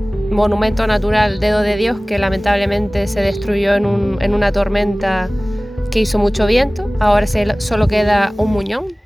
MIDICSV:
0, 0, Header, 1, 4, 480
1, 0, Start_track
1, 0, Tempo, 389610
1, 1358, Time_signature, 4, 2, 24, 8
1, 10612, End_track
2, 0, Start_track
2, 0, Title_t, "Synth keys"
2, 0, Program_c, 0, 88
2, 0, Note_on_c, 0, 57, 66
2, 0, Note_on_c, 0, 69, 78
2, 124, Note_off_c, 0, 69, 0
2, 129, Note_off_c, 0, 57, 0
2, 155, Note_on_c, 0, 67, 80
2, 165, Note_on_c, 0, 55, 61
2, 363, Note_off_c, 0, 67, 0
2, 368, Note_off_c, 0, 55, 0
2, 397, Note_on_c, 0, 69, 77
2, 408, Note_on_c, 0, 57, 63
2, 736, Note_off_c, 0, 69, 0
2, 742, Note_off_c, 0, 57, 0
2, 762, Note_on_c, 0, 71, 87
2, 771, Note_on_c, 0, 59, 65
2, 863, Note_off_c, 0, 71, 0
2, 869, Note_off_c, 0, 59, 0
2, 881, Note_on_c, 0, 69, 91
2, 892, Note_on_c, 0, 57, 74
2, 1086, Note_off_c, 0, 69, 0
2, 1093, Note_off_c, 0, 57, 0
2, 1117, Note_on_c, 0, 71, 73
2, 1127, Note_on_c, 0, 59, 53
2, 1324, Note_off_c, 0, 71, 0
2, 1330, Note_off_c, 0, 59, 0
2, 1363, Note_on_c, 0, 71, 111
2, 1372, Note_on_c, 0, 59, 84
2, 1812, Note_off_c, 0, 71, 0
2, 1817, Note_off_c, 0, 59, 0
2, 1839, Note_on_c, 0, 69, 82
2, 1849, Note_on_c, 0, 57, 60
2, 2045, Note_off_c, 0, 69, 0
2, 2051, Note_off_c, 0, 57, 0
2, 2075, Note_on_c, 0, 67, 85
2, 2085, Note_on_c, 0, 55, 61
2, 2282, Note_off_c, 0, 67, 0
2, 2288, Note_off_c, 0, 55, 0
2, 2320, Note_on_c, 0, 69, 88
2, 2331, Note_on_c, 0, 57, 73
2, 2657, Note_off_c, 0, 69, 0
2, 2663, Note_off_c, 0, 57, 0
2, 2675, Note_on_c, 0, 71, 78
2, 2684, Note_on_c, 0, 59, 60
2, 2780, Note_off_c, 0, 71, 0
2, 2785, Note_off_c, 0, 59, 0
2, 2799, Note_on_c, 0, 69, 86
2, 2809, Note_on_c, 0, 57, 65
2, 3005, Note_off_c, 0, 69, 0
2, 3011, Note_off_c, 0, 57, 0
2, 3032, Note_on_c, 0, 71, 77
2, 3042, Note_on_c, 0, 59, 62
2, 3241, Note_off_c, 0, 71, 0
2, 3246, Note_off_c, 0, 59, 0
2, 3274, Note_on_c, 0, 71, 109
2, 3285, Note_on_c, 0, 59, 75
2, 3727, Note_off_c, 0, 71, 0
2, 3733, Note_off_c, 0, 59, 0
2, 3761, Note_on_c, 0, 69, 89
2, 3771, Note_on_c, 0, 57, 71
2, 3966, Note_off_c, 0, 69, 0
2, 3972, Note_off_c, 0, 57, 0
2, 3994, Note_on_c, 0, 67, 90
2, 4004, Note_on_c, 0, 55, 62
2, 4202, Note_off_c, 0, 67, 0
2, 4208, Note_off_c, 0, 55, 0
2, 4239, Note_on_c, 0, 69, 80
2, 4250, Note_on_c, 0, 57, 61
2, 4577, Note_off_c, 0, 69, 0
2, 4583, Note_off_c, 0, 57, 0
2, 4600, Note_on_c, 0, 71, 88
2, 4609, Note_on_c, 0, 59, 64
2, 4702, Note_off_c, 0, 71, 0
2, 4707, Note_off_c, 0, 59, 0
2, 4718, Note_on_c, 0, 69, 87
2, 4729, Note_on_c, 0, 57, 65
2, 4925, Note_off_c, 0, 69, 0
2, 4931, Note_off_c, 0, 57, 0
2, 4956, Note_on_c, 0, 72, 65
2, 4966, Note_on_c, 0, 60, 54
2, 5163, Note_off_c, 0, 72, 0
2, 5169, Note_off_c, 0, 60, 0
2, 5204, Note_on_c, 0, 71, 108
2, 5213, Note_on_c, 0, 59, 86
2, 5652, Note_off_c, 0, 71, 0
2, 5657, Note_off_c, 0, 59, 0
2, 5678, Note_on_c, 0, 69, 80
2, 5688, Note_on_c, 0, 57, 58
2, 5884, Note_off_c, 0, 69, 0
2, 5890, Note_off_c, 0, 57, 0
2, 5917, Note_on_c, 0, 67, 81
2, 5927, Note_on_c, 0, 55, 67
2, 6124, Note_off_c, 0, 67, 0
2, 6129, Note_off_c, 0, 55, 0
2, 6158, Note_on_c, 0, 69, 87
2, 6168, Note_on_c, 0, 57, 69
2, 6496, Note_off_c, 0, 69, 0
2, 6501, Note_off_c, 0, 57, 0
2, 6522, Note_on_c, 0, 71, 83
2, 6532, Note_on_c, 0, 59, 59
2, 6623, Note_off_c, 0, 71, 0
2, 6629, Note_off_c, 0, 59, 0
2, 6637, Note_on_c, 0, 69, 89
2, 6646, Note_on_c, 0, 57, 67
2, 6844, Note_off_c, 0, 69, 0
2, 6849, Note_off_c, 0, 57, 0
2, 6877, Note_on_c, 0, 71, 82
2, 6888, Note_on_c, 0, 59, 64
2, 7084, Note_off_c, 0, 71, 0
2, 7090, Note_off_c, 0, 59, 0
2, 7119, Note_on_c, 0, 71, 99
2, 7130, Note_on_c, 0, 59, 81
2, 7570, Note_off_c, 0, 71, 0
2, 7575, Note_off_c, 0, 59, 0
2, 7598, Note_on_c, 0, 69, 77
2, 7608, Note_on_c, 0, 57, 67
2, 7804, Note_off_c, 0, 69, 0
2, 7810, Note_off_c, 0, 57, 0
2, 7834, Note_on_c, 0, 67, 80
2, 7845, Note_on_c, 0, 55, 60
2, 8042, Note_off_c, 0, 67, 0
2, 8049, Note_off_c, 0, 55, 0
2, 8076, Note_on_c, 0, 69, 76
2, 8085, Note_on_c, 0, 57, 63
2, 8415, Note_off_c, 0, 69, 0
2, 8420, Note_off_c, 0, 57, 0
2, 8437, Note_on_c, 0, 71, 85
2, 8447, Note_on_c, 0, 59, 68
2, 8540, Note_off_c, 0, 71, 0
2, 8546, Note_off_c, 0, 59, 0
2, 8558, Note_on_c, 0, 69, 89
2, 8567, Note_on_c, 0, 57, 71
2, 8764, Note_off_c, 0, 69, 0
2, 8770, Note_off_c, 0, 57, 0
2, 8797, Note_on_c, 0, 71, 74
2, 8805, Note_on_c, 0, 59, 54
2, 9004, Note_off_c, 0, 71, 0
2, 9009, Note_off_c, 0, 59, 0
2, 9041, Note_on_c, 0, 71, 107
2, 9051, Note_on_c, 0, 59, 86
2, 9491, Note_off_c, 0, 71, 0
2, 9496, Note_off_c, 0, 59, 0
2, 9519, Note_on_c, 0, 69, 79
2, 9529, Note_on_c, 0, 57, 59
2, 9725, Note_off_c, 0, 69, 0
2, 9731, Note_off_c, 0, 57, 0
2, 9755, Note_on_c, 0, 67, 87
2, 9765, Note_on_c, 0, 55, 62
2, 9963, Note_off_c, 0, 67, 0
2, 9968, Note_off_c, 0, 55, 0
2, 10001, Note_on_c, 0, 69, 87
2, 10011, Note_on_c, 0, 57, 75
2, 10338, Note_off_c, 0, 69, 0
2, 10343, Note_off_c, 0, 57, 0
2, 10354, Note_on_c, 0, 71, 76
2, 10365, Note_on_c, 0, 59, 62
2, 10459, Note_off_c, 0, 71, 0
2, 10465, Note_off_c, 0, 59, 0
2, 10478, Note_on_c, 0, 69, 84
2, 10488, Note_on_c, 0, 57, 64
2, 10612, Note_off_c, 0, 57, 0
2, 10612, Note_off_c, 0, 69, 0
2, 10612, End_track
3, 0, Start_track
3, 0, Title_t, "808-style bass"
3, 0, Program_c, 1, 38
3, 0, Note_on_c, 1, 28, 103
3, 144, Note_off_c, 1, 28, 0
3, 159, Note_on_c, 1, 28, 107
3, 518, Note_on_c, 1, 40, 95
3, 537, Note_off_c, 1, 28, 0
3, 698, Note_on_c, 1, 28, 98
3, 717, Note_off_c, 1, 40, 0
3, 869, Note_off_c, 1, 28, 0
3, 879, Note_on_c, 1, 28, 110
3, 1109, Note_off_c, 1, 28, 0
3, 1118, Note_on_c, 1, 28, 101
3, 1348, Note_off_c, 1, 28, 0
3, 1358, Note_on_c, 1, 33, 108
3, 1588, Note_off_c, 1, 33, 0
3, 1599, Note_on_c, 1, 33, 107
3, 2174, Note_off_c, 1, 33, 0
3, 2680, Note_on_c, 1, 33, 105
3, 2918, Note_on_c, 1, 35, 100
3, 2937, Note_off_c, 1, 33, 0
3, 3032, Note_off_c, 1, 35, 0
3, 3279, Note_on_c, 1, 33, 104
3, 3518, Note_on_c, 1, 36, 101
3, 3537, Note_off_c, 1, 33, 0
3, 3632, Note_off_c, 1, 36, 0
3, 3638, Note_on_c, 1, 33, 103
3, 3983, Note_off_c, 1, 33, 0
3, 3999, Note_on_c, 1, 33, 106
3, 4459, Note_off_c, 1, 33, 0
3, 4719, Note_on_c, 1, 45, 114
3, 4949, Note_off_c, 1, 45, 0
3, 4957, Note_on_c, 1, 33, 104
3, 5188, Note_off_c, 1, 33, 0
3, 5198, Note_on_c, 1, 28, 110
3, 5428, Note_off_c, 1, 28, 0
3, 5438, Note_on_c, 1, 28, 110
3, 5917, Note_on_c, 1, 26, 102
3, 5936, Note_off_c, 1, 28, 0
3, 6217, Note_on_c, 1, 28, 99
3, 6235, Note_off_c, 1, 26, 0
3, 6502, Note_off_c, 1, 28, 0
3, 6519, Note_on_c, 1, 28, 101
3, 6864, Note_off_c, 1, 28, 0
3, 7117, Note_on_c, 1, 28, 111
3, 7463, Note_off_c, 1, 28, 0
3, 7477, Note_on_c, 1, 28, 106
3, 7823, Note_off_c, 1, 28, 0
3, 7837, Note_on_c, 1, 28, 109
3, 8197, Note_on_c, 1, 40, 100
3, 8215, Note_off_c, 1, 28, 0
3, 8378, Note_on_c, 1, 28, 95
3, 8396, Note_off_c, 1, 40, 0
3, 8549, Note_off_c, 1, 28, 0
3, 8558, Note_on_c, 1, 28, 109
3, 8788, Note_off_c, 1, 28, 0
3, 8796, Note_on_c, 1, 28, 102
3, 9027, Note_off_c, 1, 28, 0
3, 9036, Note_on_c, 1, 33, 107
3, 9267, Note_off_c, 1, 33, 0
3, 9277, Note_on_c, 1, 33, 108
3, 9853, Note_off_c, 1, 33, 0
3, 10358, Note_on_c, 1, 33, 111
3, 10612, Note_off_c, 1, 33, 0
3, 10612, End_track
4, 0, Start_track
4, 0, Title_t, "Cajon"
4, 158, Note_on_c, 9, 38, 93
4, 159, Note_on_c, 9, 36, 106
4, 281, Note_off_c, 9, 38, 0
4, 282, Note_off_c, 9, 36, 0
4, 399, Note_on_c, 9, 38, 120
4, 522, Note_off_c, 9, 38, 0
4, 879, Note_on_c, 9, 36, 89
4, 1002, Note_off_c, 9, 36, 0
4, 1118, Note_on_c, 9, 36, 97
4, 1241, Note_off_c, 9, 36, 0
4, 1359, Note_on_c, 9, 36, 113
4, 1482, Note_off_c, 9, 36, 0
4, 1599, Note_on_c, 9, 36, 85
4, 1718, Note_off_c, 9, 36, 0
4, 1718, Note_on_c, 9, 36, 94
4, 1842, Note_off_c, 9, 36, 0
4, 1960, Note_on_c, 9, 38, 33
4, 2079, Note_off_c, 9, 38, 0
4, 2079, Note_on_c, 9, 38, 40
4, 2202, Note_off_c, 9, 38, 0
4, 2320, Note_on_c, 9, 38, 116
4, 2439, Note_off_c, 9, 38, 0
4, 2439, Note_on_c, 9, 38, 32
4, 2560, Note_off_c, 9, 38, 0
4, 2560, Note_on_c, 9, 38, 54
4, 2680, Note_on_c, 9, 36, 90
4, 2683, Note_off_c, 9, 38, 0
4, 2799, Note_on_c, 9, 38, 49
4, 2803, Note_off_c, 9, 36, 0
4, 2919, Note_off_c, 9, 38, 0
4, 2919, Note_on_c, 9, 38, 34
4, 3039, Note_off_c, 9, 38, 0
4, 3039, Note_on_c, 9, 38, 26
4, 3159, Note_off_c, 9, 38, 0
4, 3159, Note_on_c, 9, 38, 45
4, 3279, Note_on_c, 9, 36, 113
4, 3282, Note_off_c, 9, 38, 0
4, 3400, Note_on_c, 9, 38, 27
4, 3402, Note_off_c, 9, 36, 0
4, 3519, Note_off_c, 9, 38, 0
4, 3519, Note_on_c, 9, 38, 32
4, 3638, Note_on_c, 9, 36, 94
4, 3643, Note_off_c, 9, 38, 0
4, 3761, Note_off_c, 9, 36, 0
4, 3878, Note_on_c, 9, 38, 33
4, 3997, Note_off_c, 9, 38, 0
4, 3997, Note_on_c, 9, 38, 91
4, 3999, Note_on_c, 9, 36, 105
4, 4120, Note_off_c, 9, 38, 0
4, 4122, Note_off_c, 9, 36, 0
4, 4239, Note_on_c, 9, 38, 122
4, 4358, Note_off_c, 9, 38, 0
4, 4358, Note_on_c, 9, 38, 32
4, 4478, Note_off_c, 9, 38, 0
4, 4478, Note_on_c, 9, 38, 53
4, 4598, Note_off_c, 9, 38, 0
4, 4598, Note_on_c, 9, 38, 34
4, 4719, Note_on_c, 9, 36, 89
4, 4721, Note_off_c, 9, 38, 0
4, 4838, Note_on_c, 9, 38, 34
4, 4842, Note_off_c, 9, 36, 0
4, 4957, Note_on_c, 9, 36, 103
4, 4961, Note_off_c, 9, 38, 0
4, 5078, Note_on_c, 9, 38, 44
4, 5080, Note_off_c, 9, 36, 0
4, 5198, Note_on_c, 9, 36, 114
4, 5202, Note_off_c, 9, 38, 0
4, 5318, Note_on_c, 9, 38, 27
4, 5321, Note_off_c, 9, 36, 0
4, 5437, Note_on_c, 9, 36, 87
4, 5441, Note_off_c, 9, 38, 0
4, 5557, Note_off_c, 9, 36, 0
4, 5557, Note_on_c, 9, 36, 95
4, 5680, Note_off_c, 9, 36, 0
4, 5798, Note_on_c, 9, 38, 34
4, 5918, Note_off_c, 9, 38, 0
4, 5918, Note_on_c, 9, 38, 41
4, 6041, Note_off_c, 9, 38, 0
4, 6158, Note_on_c, 9, 38, 124
4, 6278, Note_off_c, 9, 38, 0
4, 6278, Note_on_c, 9, 38, 31
4, 6398, Note_off_c, 9, 38, 0
4, 6398, Note_on_c, 9, 38, 52
4, 6519, Note_on_c, 9, 36, 93
4, 6521, Note_off_c, 9, 38, 0
4, 6638, Note_on_c, 9, 38, 49
4, 6642, Note_off_c, 9, 36, 0
4, 6757, Note_off_c, 9, 38, 0
4, 6757, Note_on_c, 9, 38, 36
4, 6878, Note_off_c, 9, 38, 0
4, 6878, Note_on_c, 9, 38, 26
4, 6998, Note_off_c, 9, 38, 0
4, 6998, Note_on_c, 9, 38, 44
4, 7117, Note_on_c, 9, 36, 115
4, 7121, Note_off_c, 9, 38, 0
4, 7240, Note_off_c, 9, 36, 0
4, 7477, Note_on_c, 9, 36, 94
4, 7600, Note_off_c, 9, 36, 0
4, 7836, Note_on_c, 9, 38, 94
4, 7838, Note_on_c, 9, 36, 103
4, 7959, Note_off_c, 9, 38, 0
4, 7961, Note_off_c, 9, 36, 0
4, 8077, Note_on_c, 9, 38, 119
4, 8201, Note_off_c, 9, 38, 0
4, 8558, Note_on_c, 9, 36, 90
4, 8681, Note_off_c, 9, 36, 0
4, 8796, Note_on_c, 9, 36, 99
4, 8919, Note_off_c, 9, 36, 0
4, 9037, Note_on_c, 9, 36, 116
4, 9156, Note_on_c, 9, 38, 28
4, 9160, Note_off_c, 9, 36, 0
4, 9277, Note_on_c, 9, 36, 88
4, 9279, Note_off_c, 9, 38, 0
4, 9396, Note_off_c, 9, 36, 0
4, 9396, Note_on_c, 9, 36, 94
4, 9517, Note_on_c, 9, 38, 38
4, 9520, Note_off_c, 9, 36, 0
4, 9637, Note_off_c, 9, 38, 0
4, 9637, Note_on_c, 9, 38, 34
4, 9757, Note_off_c, 9, 38, 0
4, 9757, Note_on_c, 9, 38, 40
4, 9880, Note_off_c, 9, 38, 0
4, 9997, Note_on_c, 9, 38, 121
4, 10118, Note_off_c, 9, 38, 0
4, 10118, Note_on_c, 9, 38, 32
4, 10237, Note_off_c, 9, 38, 0
4, 10237, Note_on_c, 9, 38, 53
4, 10358, Note_on_c, 9, 36, 96
4, 10360, Note_off_c, 9, 38, 0
4, 10478, Note_on_c, 9, 38, 50
4, 10481, Note_off_c, 9, 36, 0
4, 10601, Note_off_c, 9, 38, 0
4, 10612, End_track
0, 0, End_of_file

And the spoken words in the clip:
monumento natural Dedo de Dios, que lamentablemente se destruyó en, un, en una tormenta que hizo mucho viento. Ahora solo queda un muñón.